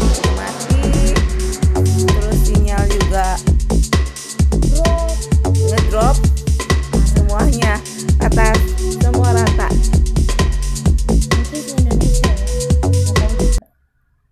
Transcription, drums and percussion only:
0.01 open hi-hat
0.14 closed hi-hat, shaker
0.24 kick, snare, closed hi-hat, shaker
0.37 closed hi-hat, shaker
0.47 open hi-hat
0.60 closed hi-hat, shaker
0.70 kick, closed hi-hat, shaker
0.83 closed hi-hat, shaker
0.93 open hi-hat
1.06 closed hi-hat, shaker
1.16 kick, snare, closed hi-hat, shaker
1.29 closed hi-hat, shaker
1.39 open hi-hat
1.52 closed hi-hat, shaker
1.63 kick, closed hi-hat, shaker
1.75 closed hi-hat, shaker
1.86 open hi-hat
1.99 closed hi-hat, shaker
2.08 kick, snare, closed hi-hat, shaker
2.22 closed hi-hat, shaker
2.32 open hi-hat
2.45 closed hi-hat, shaker
2.55 kick, closed hi-hat, shaker
2.68 closed hi-hat, shaker
2.78 kick, open hi-hat
2.90 snare, closed hi-hat, shaker
3.01 kick, snare, closed hi-hat, shaker
3.14 closed hi-hat, shaker
3.24 open hi-hat
3.37 closed hi-hat, shaker
3.47 kick, closed hi-hat, shaker
3.60 closed hi-hat, shaker
3.70 open hi-hat
3.83 closed hi-hat, shaker
3.93 kick, snare, closed hi-hat, shaker
4.06 closed hi-hat, shaker
4.16 open hi-hat
4.29 closed hi-hat, shaker
4.39 kick, closed hi-hat, shaker
4.52 closed hi-hat, shaker
4.62 open hi-hat
4.75 closed hi-hat, shaker
4.85 kick, snare, closed hi-hat, shaker
4.98 closed hi-hat, shaker
5.09 open hi-hat
5.21 closed hi-hat, shaker
5.32 kick, closed hi-hat, shaker
5.45 closed hi-hat, shaker
5.55 open hi-hat
5.68 closed hi-hat, shaker
5.78 kick, snare, closed hi-hat, shaker
5.91 closed hi-hat, shaker
6.01 open hi-hat
6.14 closed hi-hat, shaker
6.24 kick, closed hi-hat, shaker
6.37 closed hi-hat, shaker
6.47 kick, open hi-hat
6.60 snare, closed hi-hat, shaker
6.70 kick, snare, closed hi-hat, shaker
6.83 closed hi-hat, shaker
6.93 open hi-hat
7.06 closed hi-hat, shaker
7.16 kick, closed hi-hat, shaker
7.29 closed hi-hat, shaker
7.39 open hi-hat
7.52 closed hi-hat, shaker
7.62 kick, snare, closed hi-hat, shaker
7.75 closed hi-hat, shaker
7.85 open hi-hat
7.98 closed hi-hat, shaker
8.09 kick, closed hi-hat, shaker
8.21 closed hi-hat, shaker
8.32 open hi-hat
8.45 closed hi-hat, shaker
8.54 kick, snare, closed hi-hat, shaker
8.68 closed hi-hat, shaker
8.78 open hi-hat
8.91 closed hi-hat, shaker
9.01 kick, closed hi-hat, shaker
9.14 closed hi-hat, shaker
9.24 open hi-hat
9.37 closed hi-hat, shaker
9.47 kick, snare, closed hi-hat, shaker
9.60 closed hi-hat, shaker
9.70 open hi-hat
9.83 closed hi-hat, shaker
9.93 kick, closed hi-hat, shaker
10.06 closed hi-hat, shaker
10.16 kick, open hi-hat
10.29 snare, closed hi-hat, shaker
10.39 kick, snare, closed hi-hat, shaker
10.52 closed hi-hat, shaker
10.62 open hi-hat
10.75 closed hi-hat, shaker
10.86 kick, closed hi-hat, shaker
10.98 closed hi-hat, shaker
11.09 open hi-hat
11.21 closed hi-hat, shaker
11.31 kick, snare, closed hi-hat, shaker
11.45 closed hi-hat, shaker
11.55 open hi-hat
11.68 closed hi-hat, shaker
11.78 kick, closed hi-hat, shaker
11.91 closed hi-hat, shaker
12.01 open hi-hat
12.14 closed hi-hat, shaker
12.24 kick, snare, closed hi-hat, shaker
12.37 closed hi-hat, shaker
12.47 open hi-hat
12.60 closed hi-hat, shaker
12.70 kick, closed hi-hat, shaker
12.83 closed hi-hat, shaker
12.93 open hi-hat
13.06 closed hi-hat, shaker
13.16 kick, snare, closed hi-hat, shaker
13.29 closed hi-hat, shaker
13.39 open hi-hat
13.52 closed hi-hat, shaker

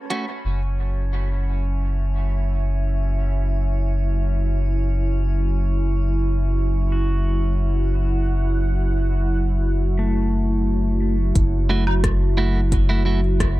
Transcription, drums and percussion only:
0.10 closed hi-hat
11.35 kick, closed hi-hat
11.87 low woodblock
12.04 kick, cross-stick, closed hi-hat
12.72 kick, closed hi-hat
13.40 kick, cross-stick, closed hi-hat

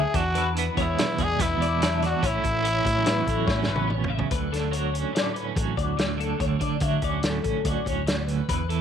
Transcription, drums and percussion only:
0.14 kick, closed hi-hat
0.35 closed hi-hat
0.56 closed hi-hat
0.77 kick, closed hi-hat
0.98 snare, closed hi-hat
1.18 kick, closed hi-hat
1.40 kick, snare, closed hi-hat
1.62 closed hi-hat
1.82 snare, closed hi-hat
2.02 snare, closed hi-hat
2.23 kick, closed hi-hat
2.44 kick, closed hi-hat
2.65 closed hi-hat
2.85 kick, closed hi-hat
3.06 snare, closed hi-hat
3.27 kick, closed hi-hat
3.48 kick, snare
3.63 snare
3.76 high tom
3.90 mid tom
4.04 mid tom
4.19 floor tom
4.31 kick, closed hi-hat
4.53 snare, closed hi-hat
4.73 closed hi-hat
4.95 closed hi-hat
5.16 snare, closed hi-hat
5.36 closed hi-hat
5.57 kick, closed hi-hat
5.77 kick, closed hi-hat
5.98 snare, closed hi-hat
6.20 closed hi-hat
6.40 kick, closed hi-hat
6.61 kick, closed hi-hat
6.80 kick, closed hi-hat
7.02 kick, closed hi-hat
7.23 snare, closed hi-hat
7.44 kick, closed hi-hat
7.65 kick, closed hi-hat
7.86 kick, closed hi-hat
8.07 snare, closed hi-hat
8.28 closed hi-hat
8.49 kick, closed hi-hat
8.70 closed hi-hat

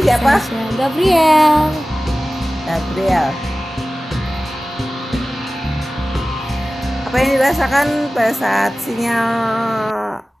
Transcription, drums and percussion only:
0.02 kick, closed hi-hat
0.36 closed hi-hat
0.71 closed hi-hat
1.05 kick, snare, closed hi-hat
1.39 closed hi-hat
1.73 closed hi-hat
2.07 kick, closed hi-hat
2.42 closed hi-hat
2.75 closed hi-hat
3.08 kick, snare, closed hi-hat
3.44 closed hi-hat
3.78 closed hi-hat
4.11 kick, closed hi-hat
4.45 closed hi-hat
4.79 closed hi-hat
5.13 kick, snare, closed hi-hat
5.47 closed hi-hat
5.82 closed hi-hat
6.15 kick, closed hi-hat
6.49 closed hi-hat
6.82 closed hi-hat
7.17 kick, snare, closed hi-hat
7.52 closed hi-hat
7.85 closed hi-hat

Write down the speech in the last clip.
siapa? Sasha Gabriel. Gabriel. Apa yang dirasakan pada saat sinyal